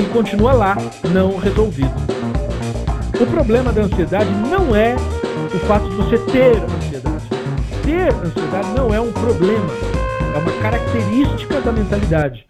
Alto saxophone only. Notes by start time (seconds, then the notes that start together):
4.19 F4
4.71 G4
5.12 A#4
5.50 A#4
5.76 G4
6.29 F4
8.39 F#4
8.91 G#4
9.31 A#4
9.42 C5
9.69 A#4
9.96 C5
10.73 C#5
10.99 C5
11.25 A#4
11.38 G#4
11.52 F#4